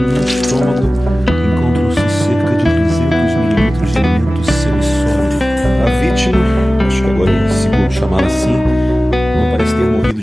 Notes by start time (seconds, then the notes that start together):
Already playing: B1 B2 G3 B3
0.17 G3
0.39 B2
0.61 G3
0.83 B1 B2
1.06 G3
1.28 E2 E3 B3
1.52 E3
1.75 E3
1.97 G2 E3 D4
2.21 E3
2.43 E3
2.66 E2 E3 E4
2.90 E3
3.12 B3 E4
3.36 E3
3.57 B1 E3 A3
3.82 E3
3.96 C4
4.03 E2 E3 B3
4.27 E3
4.48 C2 E3 D4
4.72 G3
5.18 G3
5.41 C4
5.64 B1 G3
5.87 B3
6.10 G3
6.33 C2 C3 A3
6.57 G3
6.80 C3 G3
7.04 G3
7.25 G1 C3 A3
7.50 G3
7.72 C2 C3 B3
7.96 G3
8.19 C3 D#4
8.42 G3
8.65 B1 B2
8.89 F#3
9.11 B2 B3
9.34 D#2 F#3
9.58 B2 A3
9.81 F#3
10.02 B1 B2 B3